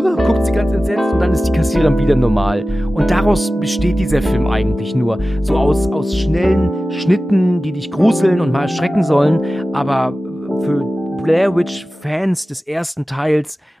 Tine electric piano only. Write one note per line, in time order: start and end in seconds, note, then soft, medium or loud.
0.00 0.17 A3 medium
0.00 0.18 C4 medium
0.00 0.18 E4 medium
0.00 0.19 G4 medium
0.00 0.13 C5 loud
0.17 0.88 A3 medium
0.17 0.89 C4 medium
0.17 0.89 E4 medium
0.17 0.89 G4 medium
0.17 0.89 D5 medium
0.96 1.66 A3 medium
0.96 1.67 C4 medium
0.96 1.67 E4 medium
0.96 1.67 G4 medium
0.96 1.68 C5 medium
1.73 1.81 G3 medium
1.73 2.87 D4 medium
1.73 2.88 E4 medium
1.73 2.88 B4 medium
1.80 2.90 G#3 medium
2.98 4.12 G#3 medium
2.98 4.12 D4 medium
2.98 4.13 E4 medium
2.98 4.13 B4 medium
4.24 5.37 G3 medium
4.24 5.37 C4 medium
4.24 5.38 E4 medium
4.24 5.38 A4 medium
5.48 6.43 G3 medium
5.48 6.42 C4 medium
5.48 6.44 E4 medium
5.48 6.44 G4 medium
6.42 7.55 F3 medium
6.42 7.56 C4 medium
6.42 7.56 D4 medium
6.42 7.57 A4 loud
7.98 8.06 E3 medium
7.98 9.12 C4 medium
7.98 9.12 D4 medium
7.98 9.13 G4 medium
8.05 9.15 F3 medium
8.62 8.78 G5 medium
8.78 8.93 F5 medium
8.94 9.09 E5 medium
9.10 9.40 C5 medium
9.23 10.37 G3 medium
9.23 10.37 C4 medium
9.23 10.38 E4 medium
9.23 10.38 A4 medium
10.48 11.62 G3 medium
10.48 11.62 C4 medium
10.48 11.63 E4 medium
10.48 11.63 A4 medium
10.81 10.96 A5 medium
10.97 11.11 G5 medium
11.12 11.27 G5 medium
11.29 11.43 E5 medium
11.44 11.73 D5 medium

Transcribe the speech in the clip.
guckt sie ganz entsetzt und dann ist die Kassiererin wieder normal. Und daraus besteht dieser Film eigentlich nur. So aus, aus schnellen Schnitten, die dich gruseln und mal erschrecken sollen. Aber für Blair Witch Fans des ersten Teils